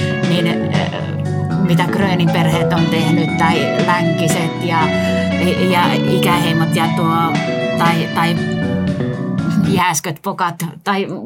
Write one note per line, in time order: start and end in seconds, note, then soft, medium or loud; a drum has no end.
0.00 2.74 B2 soft
0.00 2.74 E3 soft
0.00 2.74 A3 soft
0.00 2.74 C#4 medium
0.00 0.27 F#4 medium
0.00 1.73 C#5 medium
0.11 0.22 C#2 medium
0.23 snare medium
0.23 closed hi-hat medium
0.36 0.58 A2 medium
0.49 0.64 F#4 medium
0.49 closed hi-hat medium
0.61 0.84 G1 medium
0.74 1.03 E4 medium
0.74 snare loud
0.74 closed hi-hat medium
0.99 1.44 G1 medium
0.99 closed hi-hat medium
1.25 1.40 F#4 medium
1.25 closed hi-hat medium
1.50 1.73 E2 medium
1.50 1.65 B3 medium
1.50 closed hi-hat medium
1.76 2.05 C#4 medium
1.76 closed hi-hat medium
1.88 2.00 A2 medium
2.01 2.46 A1 medium
2.01 kick medium
2.01 closed hi-hat medium
2.27 2.41 C#4 medium
2.27 2.50 G5 medium
2.27 snare soft
2.27 closed hi-hat medium
2.52 2.75 E2 medium
2.52 2.67 B3 medium
2.52 2.76 E5 medium
2.52 kick medium
2.52 closed hi-hat medium
2.77 3.00 B1 medium
2.77 6.30 B2 medium
2.77 6.30 E3 soft
2.77 6.30 A3 medium
2.77 6.30 D4 medium
2.77 3.04 B4 medium
2.77 kick loud
2.77 closed hi-hat medium
3.03 3.14 B1 medium
3.03 3.18 D4 medium
3.03 3.50 F#5 loud
3.03 closed hi-hat medium
3.28 3.54 F#2 medium
3.28 3.43 E4 medium
3.28 closed hi-hat medium
3.54 3.76 B2 medium
3.54 3.82 F#4 medium
3.54 4.33 E5 medium
3.54 closed hi-hat medium
3.79 4.24 B1 medium
3.79 snare loud
3.79 closed hi-hat medium
4.04 4.19 F#4 medium
4.04 closed hi-hat medium
4.30 4.52 B2 medium
4.30 4.59 E4 medium
4.30 4.82 F#5 medium
4.30 snare loud
4.30 closed hi-hat medium
4.55 4.78 B1 medium
4.55 closed hi-hat medium
4.81 5.48 F#2 medium
4.81 4.95 F#4 medium
4.81 5.31 E5 medium
4.81 closed hi-hat medium
5.06 5.21 B3 medium
5.06 closed hi-hat medium
5.31 5.60 C#4 medium
5.31 5.79 C#5 medium
5.31 closed hi-hat medium
5.57 5.68 B1 medium
5.57 kick medium
5.57 closed hi-hat medium
5.69 5.81 B1 medium
5.82 6.39 D2 medium
5.82 5.97 C#4 medium
5.82 6.35 B4 medium
5.82 closed hi-hat medium
6.08 6.22 B3 medium
6.08 kick medium
6.08 closed hi-hat medium
6.33 9.59 B2 medium
6.33 9.60 D3 medium
6.33 9.60 E3 medium
6.33 9.60 A3 medium
6.33 6.86 D5 medium
6.33 kick loud
6.33 closed hi-hat medium
6.46 6.68 A1 medium
6.59 6.73 D4 medium
6.59 closed hi-hat medium
6.71 7.16 A1 medium
6.84 6.98 E4 medium
6.84 7.36 F#5 medium
6.84 closed hi-hat medium
7.10 7.38 F#4 medium
7.10 closed hi-hat medium
7.22 7.34 D2 medium
7.35 7.85 E5 medium
7.35 snare medium
7.35 closed hi-hat medium
7.47 7.70 B2 medium
7.60 7.75 F#4 medium
7.60 closed hi-hat medium
7.74 7.96 A1 medium
7.85 8.14 E4 medium
7.85 9.60 D5 medium
7.85 snare loud
7.85 closed hi-hat medium
8.11 8.57 A1 medium
8.11 closed hi-hat medium
8.36 8.51 F#4 medium
8.36 kick loud
8.36 closed hi-hat medium
8.62 8.84 F#2 medium
8.62 8.77 B3 medium
8.62 kick medium
8.62 closed hi-hat medium
8.87 9.16 C#3 medium
8.87 kick loud
8.87 closed hi-hat medium
9.00 9.11 B2 medium
9.13 9.36 B1 medium
9.13 closed hi-hat medium
9.38 9.61 A1 medium
9.38 9.53 C#4 medium
9.38 kick medium
9.38 closed hi-hat medium
9.64 9.79 F#1 medium
9.64 9.79 B2 medium
9.64 9.79 E3 soft
9.64 9.79 A3 soft
9.64 9.78 B3 medium
9.64 9.79 D4 medium
9.64 kick medium
9.64 snare soft
9.64 closed hi-hat medium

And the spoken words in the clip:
niin mitä Grönin perheet on tehnyt tai länkiset ja, ja ikäheimot ja tuo, tai, tai jääsköt pokat tai